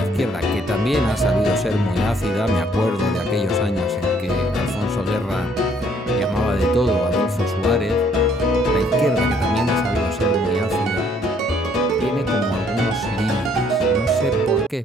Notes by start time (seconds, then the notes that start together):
Already playing: G2
0.15 F#2 C#3 E3 A3 C#4 F#4
0.41 E2 C#3 E3 A3 C#4 F#4 D5
0.66 A1 C#3 E3 A3 C#4 F#4 C#5
0.92 C#2 C#3 E3 A3 C#4 F#4 C#5
1.08 D5
1.17 B1 B2 F#3 A3 D#5
1.22 D#4 F#4
1.44 A1 B2 F#3 A3 D#4 F#4
1.69 G#1 B2 F#3 A3 D#4 F#4
1.96 F#1 B2 F#3 A3 D#4 F#4
2.21 E2 E3 B3 D#4 G#4 B4
2.47 F#2 E3 B3 D#4 G#4 D#5
2.73 G#2 E3 B3 D#4 G#4 C#5
2.99 B2 E3 B3 D#4 G#4 B4
3.15 D#5
3.23 A2 E3 A3 C4 F#4 A4
3.49 F#2 E3 A3 C4 F#4 A4
3.76 E2 E3 A3 C4 F#4 A4 C5
4.02 F#2 E3 A3 C4 F#4 A4 E5
4.28 F#1 B2 E3 B3 C#4 F#4 D#5
4.53 C#2 B2 E3 B3 C#4 F#4 C#5
4.68 E5
4.80 B1 B2 E3 B3 C#4 F#4
5.05 A1 B2 E3 B3 C#4 F#4
5.29 B1 B2 F#3 A3 D#4 F#4 B4
5.56 C#2 B2 F#3 A3 D#4 F#4 D#5
5.81 D#2 B2 F#3 A3 D#4 F#4 C#5
6.06 B1 B2 F#3 A3 D#4 F#4 B4
6.21 D#5, muted upright bass stroke
6.32 C#2 C#3 E3 C#4
6.36 B3 G#4
6.58 D#2 C#3 E3 B3 C#4 G#4 B4
6.85 E2 C#3 E3 B3 C#4 G#4 D#5
7.11 G#2 C#3 E3 B3 C#4 G#4
7.36 F#2 C#3 E3 A#3 C#4 F#4 C#5
7.63 E2 C#3 E3 A#3 C#4 F#4 E5
7.88 D#2 C#3 E3 A#3 C#4 F#4
8.13 C#2 C#3 E3 A#3 C#4 F#4 E5
8.29 D5
8.40 B1 B2 C#3 F#3 B3 D#4 B4 D#5
8.54 B4
8.64 A1 B2 C#3 F#3 B3 D#4 A4 B4
8.80 C#5
8.91 B1 B2 C#3 F#3 B3 D#4 B4 D#5
9.05 E5
9.16 C#2 B2 C#3 F#3 B3 D#4 B4 F#5
9.31 G5
9.41 E2 E3 G#3 B3 E4 G#4 G#5
9.57 A5
9.67 B1 E3 G#3 B3 E4 G#4 F#5
9.85 F5
9.93 D#2 E3 G#3 B3 E4 G#4 E5
10.18 E2 E3 G#3 B3 E4 G#4 B4
10.34 G#4
10.44 F#2 C#3 E3 A3 C#4 F#4 A4
10.55 C#5
10.63 E5
10.70 G#2 C#3 E3 A3 C#4 F#4 G#5
10.86 F#5
10.96 A2 C#3 E3 A3 C#4 F#4 E5
11.22 F#2 C#3 E3 A3 C#4 F#4 D#5
11.39 C#5
11.48 E2 E3 B3 D4 G#4 D5
11.65 C#5
11.74 D2 E3 B3 D4 G#4 B4
11.89 A4
11.99 B1 E3 B3 D4 G#4
12.25 G#1 E3 B3 D4 G#4 F#5
12.42 D#5
12.51 A1 C#3 E3 A3 C#4 A4 E5
12.67 F5
12.77 B1 C#3 E3 A3 C#4 A4 F#5
12.91 G#5
13.02 A1 C#3 E3 A3 C#4 A4 A5
13.18 F#5
13.28 B1 C#3 E3 A3 C#4 A4 G#5
13.45 F5
13.54 B1 B2 F#3 A3 D#4 F#4 F#5
13.69 D#5, muted upright bass stroke
13.80 D#2 B2 F#3 A3 D#4 F#4 B4
13.95 C#5
14.05 F#2 B2 F#3 A3 D#4 F#4 D#5
14.20 B4
14.31 G#2 B2 F#3 A3 D#4 F#4 A4
14.46 G4, muted upright bass stroke
14.56 A2 C#3 E3 A3 C#4 G#4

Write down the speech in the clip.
izquierda, que también ha sabido ser muy ácida, me acuerdo de aquellos años en que Alfonso Guerra llamaba de todo a Adolfo Suárez, la izquierda, que también ha sabido ser muy ácida, tiene como algunos límites. No sé por qué,